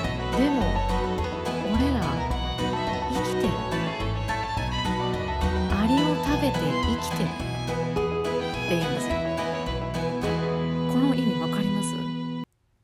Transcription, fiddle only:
\new Staff \with { instrumentName = "Fiddle" } { \time 4/4 \key e \major \tempo 4 = 212 dis''8 b'8 a'8 cis''8 dis''8 cis''8 b'8 a'8 | gis'8 a'8 b'8 b'4 r4 ais'8 | fis''4. e''8 dis''8 fis'8 b'8 dis''8 | cis''4 b'8 gis'8 a'8 cis''8 e''8 a''8 |
gis''8 b''8 r8 d''8 dis''8 e''8 fis''8 g''8 | gis''8 a''8 b''8 a''8 gis''8 a''8 b''8 c'''8 | b''8 a''8 gis''8 gis''2~ gis''16 r16 | r4. g''8 gis''4 fis''8 dis''8 |
e''8 cis''8 dis''8 cis''8 b'8 r4. | b'1~ | b'1 | }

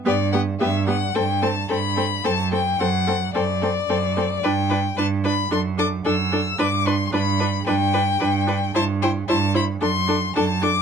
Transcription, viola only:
\new Staff \with { instrumentName = "Viola" } { \time 4/4 \key g \major \tempo 4 = 111 b8 b8 b8 b8 c'8 c'8 c'8 c'8 | c'8 c'8 c'8 c'8 c'8 c'8 c'8 c'8 | d'8 d'8 d'8 d'8 d'8 d'8 d'8 d'8 | d'8 d'8 d'8 d'8 d'8 d'8 d'8 d'8 |
e'8 e'8 e'8 e'8 d'8 d'8 d'8 d'8 | }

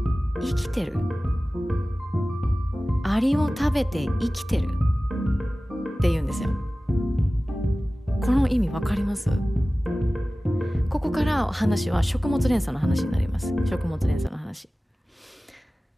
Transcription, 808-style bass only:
\new Staff \with { instrumentName = "808-style bass" } { \clef bass \time 4/4 \key g \minor \tempo 4 = 101 ees,4. f,8 ees,8. f,8. f,8 | f,4. ees,8 f,8. f,8. f,8 | c,4. d,8 c,8. d,8. d,8 | g,,4. a,,8 g,,8. a,,8. a,,8 |
ees,4. f,8 ees,8. f,8. f,8 | f,4. ees,8 f,8. f,8. f,8 | }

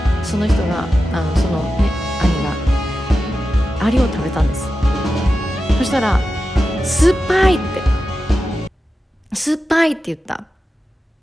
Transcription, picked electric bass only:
\new Staff \with { instrumentName = "Picked electric bass" } { \clef bass \time 4/4 \key cis \phrygian \tempo 4 = 138 e,8 e,8 e,8 e,8 e,8 e,8 e,8 b,,8 | cis,8 cis,8 cis,8 cis,8 cis,8 cis,8 cis,8 b,,8 | cis,8 cis,8 cis,8 cis,8 cis,8 cis,8 cis,8 e,,8 | fis,,8 fis,,8 fis,,8 fis,,8 fis,,8 fis,,8 fis,,8 e,,8 |
fis,,8 fis,,8 fis,,8 fis,,8 fis,,8 fis,,8 fis,,8 a,,8 | }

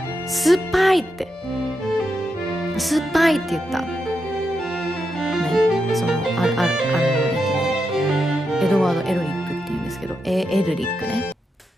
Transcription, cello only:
\new Staff \with { instrumentName = "Cello" } { \clef bass \time 6/8 \key f \major \tempo 4. = 107 f,2~ f,8 r8 | r8 c,4 a,8 g,4 | f,4 e,8 d,8 f,4 | e,2. |
f,2. | bes,4. bes,4. | c4. g,4. | d4. c4. |
f,4. c,4. | f,8 f,8 f,8 f,8 f,8 f,8 | }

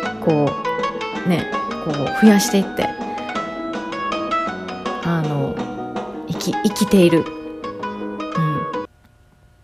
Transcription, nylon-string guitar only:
\new Staff \with { instrumentName = "Nylon-string guitar" } { \time 6/8 \key dis \phrygian \tempo 4. = 108 a8 <a' b' cis''>8 <a' b' cis''>8 e8 <a' b' cis''>8 <a' b' cis''>8 | dis8 <cis' dis' g'>8 <cis' dis' g'>8 ais8 <cis' dis' g'>8 <cis' dis' g'>8 | dis8 <b dis' gis'>8 <b dis' gis'>8 dis8 <b dis' gis'>8 <b dis' gis'>8 | e8 <cis' dis' e'>8 <cis' dis' e'>8 e8 <cis' dis' e'>8 <cis' dis' e'>8 |
fis8 <b cis' fis'>8 <b cis' fis'>8 fis8 <cis' fis' ais'>8 <cis' fis' ais'>8 | b8 <b fis' dis''>8 <fis' b' dis''>8 dis8 <cis' dis' g'>8 <cis' dis' g'>8 | \key gis \minor gis8 <dis' gis' b'>8 <dis' gis' b'>8 dis8 <dis' gis' b'>8 <dis' gis' b'>8 | gis8 <dis' gis' b'>8 <dis' gis' b'>8 dis8 <dis' gis' b'>8 <dis' gis' b'>8 | }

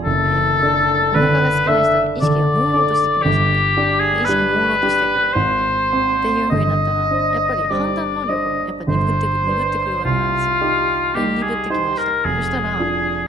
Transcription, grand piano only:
\new Staff \with { instrumentName = "Grand piano" } { \time 3/4 \key g \phrygian \tempo 4 = 55 fis,,8 <d' a'>8 <d d' a'>8 <d' a'>8 <d d' a'>8 <d' a'>8 | g,,8 <d' g'>8 <g d' g'>8 <d' g'>8 aes,,8 <c' c''>8 | g,,8 <d' c''>8 <g d' c''>8 <d' c''>8 g,,8 <d' b'>8 | c,8 <ees' g'>8 <g ees' g'>8 <ees' g'>8 f,,8 <d' f'>8 | }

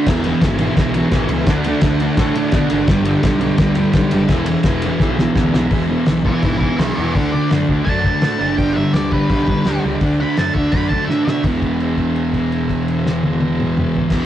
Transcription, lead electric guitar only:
\new Staff \with { instrumentName = "Lead electric guitar" } { \time 4/4 \key d \lydian \tempo 4 = 168 r1 | r1 | r1 | r1 |
r4. <b' e''>8 <b' e''>8 <b' e''>8 <b' d''>8 <b' d''>8 | <a' d''>8 d''8 r4 a''2 | g''8 e''8 d''8 b'2 r8 | r8 b''8 a''8 e''8 b''8 a''8 e''8 e''8 |
r1 | r1 | }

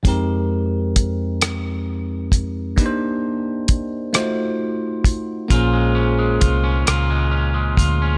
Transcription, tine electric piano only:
\new Staff \with { instrumentName = "Tine electric piano" } { \time 6/8 \key f \minor \tempo 4. = 44 <f, aes c' ees' g' bes'>2. | <bes d' ees' g' b' c''>4. <a ees' f' ges' c''>4. | <bes des' f' aes' c''>2. | }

